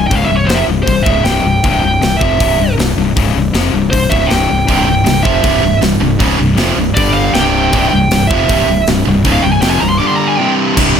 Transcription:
0.07 C#2 G5
0.11 C#1 G#2 C#3, kick, open hi-hat
0.16 F5
0.25 E5
0.29 C1 C2 G2
0.37 C#5
0.47 F1 F2 C3 F3 C5, snare, open hi-hat
0.54 E5
0.67 C1 C2 G2
0.83 C2 G2 C5
0.87 C1, kick, open hi-hat
1.03 C#1 C#2 G#2 E5, kick
1.07 C#3
1.24 C1 C2 G2 C3 G5, snare, open hi-hat
1.44 C1 C2 G2
1.64 C1 C2 G2 C3, kick, open hi-hat
1.80 C1 C2 G2 G5
2.01 C1 C2 G2, snare, open hi-hat
2.17 F2 E5
2.21 F1 C3 F3, kick
2.40 C1 C2 G2 C3, kick, open hi-hat
2.60 C1 C2 G2
2.77 C1 C2 G2, snare, open hi-hat
2.98 C1 C2 G2
3.16 C#1 C#2 G#2 C#3, kick, open hi-hat
3.35 C1 C2 G2
3.53 F1 F2 C3 F3, snare, open hi-hat
3.74 C1 C2 G2
3.90 C1 C2 G2 C5, kick, open hi-hat
4.10 C#1 C#2 G#2 C#3 E5, kick
4.26 C2 G2 C3 G5
4.30 C1, snare, open hi-hat
4.49 C1 C2 G2
4.67 C1 C2 G2 C3, kick, open hi-hat
4.85 C1 C2 G2 G5
5.04 C1 C2 G2, snare, open hi-hat
5.22 F1 F2 C3 F3 E5, kick
5.43 C1 C2 G2 C3, kick, open hi-hat
5.62 C1 C2 G2
5.81 C1 C2 G2, snare, open hi-hat
6.00 C1 C2 G2
6.19 C#1 C#2 G#2 C#3, kick, open hi-hat
6.39 C1 C2 G2
6.57 F1 F2 C3 F3, snare, open hi-hat
6.76 C1 C2 G2
6.95 G1 G2 D3 G3 D5, kick, open hi-hat
7.14 F5
7.33 C1 C2 G2 C3 G5, snare, open hi-hat
7.73 C1 C2 G2 C3, kick, open hi-hat
7.89 C1 C2 G2 G5
8.11 C1 C2 G2, snare, open hi-hat
8.27 F1 F2 C3 E5, kick
8.32 F3
8.49 C1 C2 G2 C3, kick, open hi-hat
8.67 C1 C2 G2
8.87 C1 C2 G2, snare, open hi-hat
9.07 C1 C2 G2
9.25 C#1 C#2 G#2 C#3, kick, open hi-hat
9.32 F5
9.43 C1 C2 G2 G5
9.52 G#5
9.62 F1 F2 C3 F3 G5, snare, open hi-hat
9.70 G#5
9.80 C1 C2 G2 A#5
9.89 C6
9.98 G2 D3 G3 D6
10.07 C6
10.16 A#5
10.27 G#5
10.38 C2 G2 C3 G5
10.77 C1 C2 G2 C3, kick, crash
10.96 C1 C2 G2

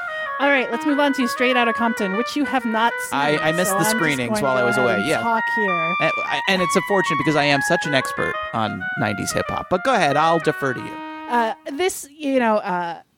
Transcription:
0.08 D#5
0.26 C#5
0.40 G#4
0.58 A#4
0.72 D#4
0.89 B4
1.21 C#5
1.36 D#5
1.51 C#5
1.84 B4
1.97 A#4
2.13 D5
2.44 B4
2.60 A#4
2.90 B4
3.20 A#4
3.37 D#5
3.69 C#5
3.83 B4
4.00 A#4
4.45 F5
5.37 A#5
5.68 D6
6.28 A#5
6.44 B5
6.58 C#6
6.76 B5
6.89 A#5
7.06 C#6
7.21 B5
7.37 A#5
7.52 G#5
7.84 B4
8.01 C#5
8.17 F4
8.33 D#5
8.67 F5
8.80 F#5
8.97 F5
9.31 D#5
9.45 D5
9.76 F5
10.10 D#5
10.43 F#4
10.78 D#4

